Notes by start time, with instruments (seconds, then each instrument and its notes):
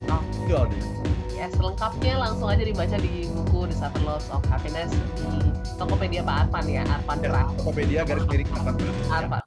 Already playing: ambient pad F#4 B4 A#5
0.08 fm bass G#1, kick, snare, closed hi-hat, tambourine
0.22 snare, closed hi-hat, tambourine
0.32 snare, closed hi-hat, open hi-hat, tambourine
0.46 fm bass G#1, kick, closed hi-hat, tambourine
0.57 kick, closed hi-hat, tambourine
0.71 snare, tambourine
0.81 closed hi-hat, open hi-hat, tambourine
0.95 fm bass G#1, closed hi-hat, tambourine
1.05 kick, snare, closed hi-hat, tambourine
1.19 snare, tambourine
1.29 snare, closed hi-hat, open hi-hat, tambourine
1.43 closed hi-hat, tambourine
1.53 fm bass F#1, ambient pad E4, kick, closed hi-hat, tambourine
1.67 closed hi-hat, tambourine
1.78 closed hi-hat, open hi-hat, tambourine
1.92 fm bass F#1, snare, closed hi-hat, tambourine
2.02 fm bass F#2, kick, snare, closed hi-hat, tambourine
2.16 tambourine
2.26 fm bass F#1, closed hi-hat, open hi-hat, tambourine
2.40 closed hi-hat, tambourine
2.50 kick, closed hi-hat, tambourine
2.64 fm bass F#1, tambourine
2.74 closed hi-hat, open hi-hat, tambourine
2.88 ambient pad F#5, closed hi-hat, tambourine
2.99 kick, snare, closed hi-hat, tambourine
3.13 snare, tambourine
3.23 fm bass F#1, closed hi-hat, open hi-hat, tambourine
3.37 closed hi-hat, tambourine
3.47 fm bass F#1, kick, closed hi-hat, tambourine
3.61 snare, tambourine
3.71 closed hi-hat, open hi-hat, tambourine
3.85 snare, closed hi-hat, tambourine
3.95 kick, snare, closed hi-hat, tambourine
4.09 snare, closed hi-hat, tambourine
4.20 snare, closed hi-hat, open hi-hat, tambourine
4.34 kick, closed hi-hat, tambourine
4.44 kick, closed hi-hat, tambourine
4.58 snare, tambourine
4.68 closed hi-hat, open hi-hat, tambourine
4.82 fm bass F#1, closed hi-hat, tambourine
4.92 kick, snare, closed hi-hat, tambourine
5.06 snare, tambourine
5.16 fm bass F#1, snare, closed hi-hat, open hi-hat, tambourine
5.30 closed hi-hat, tambourine
5.40 fm bass F#1, kick, closed hi-hat, tambourine
5.55 closed hi-hat, tambourine
5.65 closed hi-hat, open hi-hat, tambourine
5.79 fm bass F#1, snare, closed hi-hat, tambourine
5.89 fm bass F#2, kick, snare, closed hi-hat, tambourine
6.03 tambourine
6.13 fm bass F#1, closed hi-hat, open hi-hat, tambourine
6.27 closed hi-hat, tambourine
6.37 kick, closed hi-hat, tambourine
6.51 fm bass F#1, tambourine
6.61 closed hi-hat, open hi-hat, tambourine
6.76 closed hi-hat, tambourine
6.86 kick, snare, closed hi-hat, tambourine
7.00 snare, tambourine
7.10 fm bass F#1, closed hi-hat, open hi-hat, tambourine
7.24 closed hi-hat, tambourine
7.34 fm bass F#1, kick, closed hi-hat, tambourine
7.48 snare, tambourine
7.58 closed hi-hat, open hi-hat, tambourine
7.72 fm bass F#1, snare, closed hi-hat, tambourine
7.82 kick, snare, closed hi-hat, tambourine
7.96 fm bass F#1, snare, closed hi-hat, tambourine
8.07 snare, closed hi-hat, open hi-hat, tambourine
8.21 kick, closed hi-hat, tambourine
8.31 kick, closed hi-hat, tambourine
8.45 fm bass F#1, snare, tambourine
8.55 closed hi-hat, open hi-hat, tambourine
8.69 closed hi-hat, tambourine
8.79 snare, closed hi-hat, tambourine
8.86 snare, closed hi-hat
8.93 fm bass E1, snare, closed hi-hat, tambourine
8.98 snare, closed hi-hat
9.03 snare, closed hi-hat, open hi-hat, tambourine
9.17 fm bass F#1, closed hi-hat, tambourine
9.28 crash, sub drop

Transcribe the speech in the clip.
Okay. Itu Audrey. Ya, selengkapnya langsung aja dibaca di buku The Seven Laws of Happiness di Tokopedia Pak Arfan ya, Arfan yes, Pra. Tokopedia garis miring Arfan Pra. Arfan